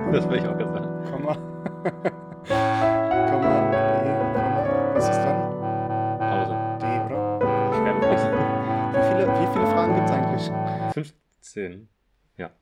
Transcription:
Already playing: B3 B4
0.06 E3 F#3 D4
2.50 A2 C#4 C#5
2.81 E4 E5
3.11 A2 F#4 F#5
3.42 A2 C#3 A3 B3 E4 E5
3.72 A2 C#4 C#5
4.04 A2
4.20 B3 B4
4.35 A2 B3 B4
4.58 D5
4.65 G#2 C#4 C#5
4.96 A2 D3 F#3 B3 D4 D5
5.58 A2
5.88 A2
6.19 A2
6.49 A2
6.80 A2
7.11 G#2
7.41 A2 C#3 G3 B3 B4
7.72 A3 A4
8.02 A2 C#4 C#5
8.33 A2 B3 B4
8.65 A2
8.94 A2 C#4 C#5
9.26 A2 B3 B4
9.56 G2 A3 A4
9.87 A2 E3 F#3 D4
10.48 A2
10.78 A2

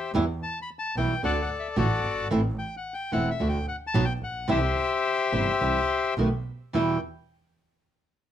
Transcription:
Already playing: G4 C5 E5
0.14 E2 B2 E3 G3 B3 E4
0.43 A5
0.62 B5
0.79 A5
0.95 B1 B2 E3 G3 B3 E4 G5
1.23 D2 D3 A3 D4 F#4 A4 D5 F#5
1.42 F#5
1.59 E5
1.76 A1 D3 A3 D4 F#4 A4 D5
2.05 G1
2.31 A1 E3 A3 C4 E4
2.59 G5
2.77 F#5
2.94 G5
3.12 E1 E3 A3 C4 E4 F#5
3.31 E5
3.40 D2 D3 A3 D4 F#4
3.49 G5
3.68 F#5
3.87 A5
3.94 B1 B2 F#3 B3 D#4 F#4
4.05 G5
4.23 A#1 F#5
4.48 C2 C3 E3 G3 C4 E4 G4 C5 E5
5.32 G1 C3 E3 G3 C4 E4
5.61 C2 C3 E3 G3 C4 E4
6.18 B1 B2 D#3 A3 B3 F#4
6.73 E2 B2 E3 G3 B3 E4 G5

